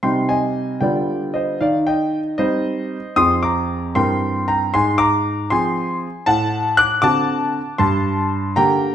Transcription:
0.03 0.80 C3 medium
0.03 0.78 G3 soft
0.03 0.79 C4 soft
0.03 0.79 D#4 soft
0.03 0.28 G5 medium
0.03 0.27 C6 medium
0.29 0.79 D#5 medium
0.29 0.78 G#5 medium
0.81 1.58 D3 soft
0.81 1.57 G3 soft
0.81 1.57 B3 soft
0.81 1.58 F4 soft
0.81 1.31 D5 medium
0.81 1.34 G5 medium
1.34 1.60 C5 soft
1.34 1.58 D#5 medium
1.61 2.37 D#3 medium
1.61 1.86 D5 medium
1.61 1.76 F5 medium
1.87 2.36 D#5 medium
1.87 2.18 G5 medium
2.38 2.96 G3 soft
2.38 2.96 C4 soft
2.38 2.96 D#4 soft
2.38 3.14 C5 medium
2.38 3.17 D#5 medium
3.16 3.94 F2 medium
3.16 3.92 F3 soft
3.16 3.92 C4 soft
3.16 3.93 G#4 soft
3.16 3.42 C6 medium
3.16 3.32 D#6 medium
3.43 3.93 A#5 medium
3.43 3.96 D6 medium
3.95 4.71 G2 medium
3.95 4.70 E3 soft
3.95 4.70 C4 soft
3.95 4.70 A#4 soft
3.95 4.45 G5 medium
3.95 4.48 C6 medium
4.48 4.72 G5 medium
4.48 4.71 A#5 medium
4.74 5.49 G#2 medium
4.74 4.99 G#5 medium
4.74 4.97 C6 medium
4.98 5.47 A#5 medium
4.98 5.50 D6 loud
5.50 6.06 F3 medium
5.50 6.06 C4 soft
5.50 6.06 G#4 medium
5.50 6.24 G#5 medium
5.50 5.96 C6 medium
6.26 7.01 A2 medium
6.26 6.74 F#5 medium
6.26 6.77 A5 medium
6.77 7.00 D6 medium
6.77 7.00 F#6 loud
7.02 7.58 D3 medium
7.02 7.58 C4 soft
7.02 7.58 F#4 medium
7.02 7.76 A5 medium
7.02 7.79 D6 loud
7.78 8.54 G2 medium
7.78 8.53 A5 medium
7.78 8.56 C6 medium
8.56 8.95 D3 medium
8.56 8.95 A#3 medium
8.56 8.95 G4 medium
8.56 8.95 G5 medium
8.56 8.95 A#5 medium

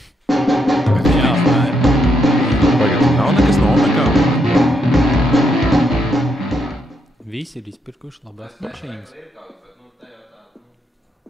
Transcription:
0.29 snare medium
0.48 snare medium
0.67 snare medium
0.86 mid tom medium
1.05 1.23 E2 loud
1.05 1.25 B2 medium
1.05 1.25 E3 loud
1.05 kick loud
1.05 snare loud
1.05 crash medium
1.25 muted distorted electric guitar stroke medium
1.34 1.43 A#2 medium
1.34 1.44 F3 medium
1.44 1.59 E2 medium
1.44 1.60 B2 medium
1.44 snare loud
1.44 crash medium
1.73 1.81 E2 medium
1.73 1.80 B2 medium
1.82 1.91 E2 medium
1.82 1.91 B2 medium
1.82 kick loud
1.82 snare loud
1.82 crash medium
1.92 2.41 E2 medium
1.92 2.39 B2 loud
1.92 2.39 E3 loud
2.04 kick loud
2.23 snare loud
2.23 crash medium
2.39 2.59 A2 medium
2.39 2.60 E3 loud
2.39 2.60 A3 loud
2.52 kick medium
2.60 2.70 E2 loud
2.60 2.70 B2 loud
2.60 kick loud
2.60 snare loud
2.60 crash medium
2.71 muted distorted electric guitar stroke medium
2.80 2.99 A2 medium
2.80 2.99 E3 loud
2.80 2.99 A3 loud
3.00 3.15 E2 medium
3.00 3.16 B2 medium
3.00 snare loud
3.00 crash medium
3.27 3.76 G2 medium
3.27 3.76 D3 medium
3.27 3.77 G3 medium
3.38 kick loud
3.38 snare loud
3.38 crash medium
3.58 kick loud
3.76 3.87 E2 medium
3.76 3.86 B2 medium
3.76 snare loud
3.76 crash medium
3.86 4.14 A2 loud
3.86 4.14 E3 loud
3.86 4.16 A3 loud
4.06 kick medium
4.14 4.33 E2 medium
4.14 4.34 B2 loud
4.14 4.35 E3 loud
4.14 kick loud
4.14 snare loud
4.14 crash medium
4.35 muted distorted electric guitar stroke medium
4.44 4.54 A#2 medium
4.44 4.54 F3 medium
4.55 4.70 E2 medium
4.55 4.71 B2 medium
4.55 snare loud
4.55 crash medium
4.83 4.90 E2 medium
4.83 4.91 B2 medium
4.91 5.01 E2 medium
4.91 5.02 B2 medium
4.91 kick loud
4.91 snare loud
4.91 crash medium
5.02 5.51 E2 medium
5.02 5.51 B2 medium
5.02 5.52 E3 loud
5.14 kick medium
5.33 snare loud
5.33 crash medium
5.52 5.71 A2 medium
5.52 5.71 E3 loud
5.52 5.72 A3 loud
5.62 kick medium
5.72 5.80 E2 medium
5.72 5.82 B2 loud
5.72 kick loud
5.72 snare loud
5.72 crash medium
5.82 muted distorted electric guitar stroke medium
5.90 6.10 A2 medium
5.90 6.10 E3 loud
5.90 6.10 A3 loud
5.90 kick medium
6.12 6.27 E2 medium
6.12 6.27 B2 medium
6.12 snare loud
6.12 crash medium
6.39 6.49 G2 medium
6.39 6.50 D3 loud
6.51 6.59 G2 medium
6.51 6.60 D3 medium
6.51 kick loud
6.51 snare loud
6.51 crash medium
6.60 6.69 E2 medium
6.60 6.69 B2 loud
6.70 6.79 D3 medium
6.70 6.79 A3 loud
6.70 kick loud
6.81 7.09 E2 loud
6.81 7.08 B2 loud
6.81 7.09 E3 loud
6.90 snare loud
6.90 crash medium
7.09 7.28 A#2 loud
7.09 7.28 F3 medium
7.09 7.28 A#3 loud
7.19 kick medium

